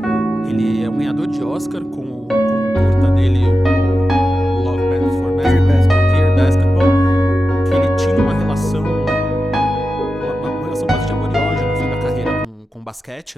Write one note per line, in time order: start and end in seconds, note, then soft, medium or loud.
0.00 2.71 A1 soft
0.00 0.94 D3 soft
0.00 0.46 F#3 soft
0.00 1.36 A3 soft
0.00 1.81 F#4 medium
0.49 2.26 A2 soft
0.94 2.71 D3 soft
1.39 2.71 F#3 soft
2.30 2.74 A3 soft
2.30 3.17 C#5 medium
2.74 5.43 F#1 medium
2.74 5.42 F#3 medium
2.74 2.98 F#3 medium
2.74 2.98 C#4 medium
2.74 2.98 F#4 medium
2.74 2.96 A#4 medium
2.97 3.63 C#4 soft
2.97 3.44 C#4 soft
2.97 3.43 F#4 soft
2.97 3.41 A#4 soft
3.20 4.54 F#4 soft
3.42 3.65 C#4 soft
3.42 3.66 F#4 soft
3.42 3.86 A#4 soft
3.42 3.65 A#4 soft
3.65 4.09 F#3 medium
3.65 4.08 C#4 soft
3.65 4.10 C#4 medium
3.65 4.11 F#4 medium
3.65 4.11 A#4 medium
3.65 3.76 D#5 medium
3.87 4.31 A#4 soft
4.10 4.33 F#3 medium
4.10 4.98 C#4 medium
4.10 4.34 C#4 medium
4.10 4.33 F#4 medium
4.10 4.32 A#4 medium
4.10 5.50 G#5 medium
4.32 4.80 C#4 soft
4.32 4.78 F#4 soft
4.32 4.76 A#4 soft
4.32 4.77 A#4 soft
4.55 5.89 F#4 medium
4.78 5.00 C#4 soft
4.78 5.01 F#4 soft
4.78 5.22 A#4 soft
4.78 5.01 A#4 soft
5.00 5.44 F#3 soft
5.00 5.66 C#4 soft
5.00 5.45 C#4 soft
5.00 5.46 F#4 medium
5.00 5.47 A#4 medium
5.23 6.12 A#4 soft
5.45 8.14 F#1 medium
5.45 8.13 C#3 medium
5.45 5.69 F#3 medium
5.45 5.69 C#4 medium
5.45 5.68 F#4 medium
5.45 5.67 A#4 medium
5.45 5.88 F#5 medium
5.68 6.34 C#4 soft
5.68 6.15 C#4 soft
5.68 6.14 F#4 soft
5.68 6.12 A#4 soft
5.90 7.25 F#4 soft
5.90 6.84 D#5 medium
6.13 6.36 C#4 soft
6.13 6.37 F#4 soft
6.13 6.36 A#4 soft
6.13 6.57 A#4 soft
6.36 6.80 F#3 medium
6.36 6.80 C#4 soft
6.36 6.81 C#4 medium
6.36 6.81 F#4 medium
6.36 6.82 A#4 medium
6.59 7.03 A#4 soft
6.80 7.04 F#3 medium
6.80 7.70 C#4 medium
6.80 7.05 C#4 medium
6.80 7.04 F#4 medium
6.80 7.03 A#4 medium
6.80 7.68 C#5 medium
7.04 7.50 C#4 soft
7.04 7.49 F#4 soft
7.04 7.48 A#4 soft
7.04 7.47 A#4 soft
7.27 8.15 F#4 medium
7.49 7.72 C#4 soft
7.49 7.72 F#4 soft
7.49 7.72 A#4 soft
7.49 7.93 A#4 soft
7.71 8.17 F#3 soft
7.71 8.16 C#4 soft
7.71 8.18 C#4 medium
7.71 8.18 F#4 medium
7.71 8.19 A#4 medium
7.71 8.58 C#5 medium
7.95 8.17 A#4 soft
8.17 10.85 G#1 medium
8.17 8.40 G#2 medium
8.17 8.40 D#3 medium
8.17 10.85 G#3 medium
8.17 8.41 G#3 medium
8.17 8.40 B3 medium
8.17 8.39 D#4 medium
8.17 8.38 B4 medium
8.39 8.87 G#3 soft
8.39 8.86 B3 soft
8.39 9.06 D#4 soft
8.39 8.85 D#4 soft
8.39 8.84 B4 soft
8.63 9.97 G#4 soft
8.85 9.06 G#3 soft
8.85 9.07 B3 soft
8.85 9.08 D#4 soft
8.85 9.08 B4 soft
8.85 9.29 B4 medium
9.07 9.52 G#3 medium
9.07 9.53 B3 medium
9.07 9.51 D#4 soft
9.07 9.53 D#4 medium
9.07 9.54 B4 medium
9.07 9.18 D#5 medium
9.30 9.74 B4 medium
9.53 9.76 G#2 medium
9.53 9.76 D#3 medium
9.53 9.76 G#3 medium
9.53 9.76 B3 medium
9.53 10.41 D#4 medium
9.53 9.75 D#4 medium
9.53 9.74 B4 medium
9.53 10.93 G#5 medium
9.75 10.22 G#3 soft
9.75 10.21 B3 soft
9.75 10.20 D#4 soft
9.75 10.20 B4 soft
9.75 10.19 B4 soft
9.99 11.32 G#4 medium
10.21 10.42 G#3 soft
10.21 10.43 B3 soft
10.21 10.44 D#4 soft
10.21 10.43 B4 soft
10.21 10.65 B4 soft
10.43 10.88 G#3 medium
10.43 10.89 B3 medium
10.43 11.10 D#4 soft
10.43 10.89 D#4 medium
10.43 10.90 B4 medium
10.66 11.55 B4 medium
10.88 12.45 G#1 medium
10.88 11.11 G#2 medium
10.88 12.45 D#3 medium
10.88 11.12 D#3 medium
10.88 11.12 G#3 medium
10.88 11.12 B3 medium
10.88 11.11 D#4 medium
10.88 11.10 B4 medium
10.88 10.99 F#5 medium
11.11 11.58 G#3 soft
11.11 11.57 B3 soft
11.11 11.78 D#4 medium
11.11 11.56 D#4 soft
11.11 11.54 B4 soft
11.34 12.45 G#4 medium
11.34 12.21 F5 medium
11.56 11.77 G#3 soft
11.56 11.78 B3 soft
11.56 11.79 D#4 soft
11.56 11.79 B4 medium
11.56 12.01 B4 medium
11.78 12.24 G#3 medium
11.78 12.24 B3 medium
11.78 12.24 D#4 soft
11.78 12.24 D#4 medium
11.78 12.25 B4 medium
12.02 12.45 B4 medium
12.24 12.45 G#2 medium
12.24 12.45 D#3 medium
12.24 12.45 G#3 medium
12.24 12.45 B3 medium
12.24 12.45 D#4 medium
12.24 12.45 B4 medium
12.24 12.45 D#5 medium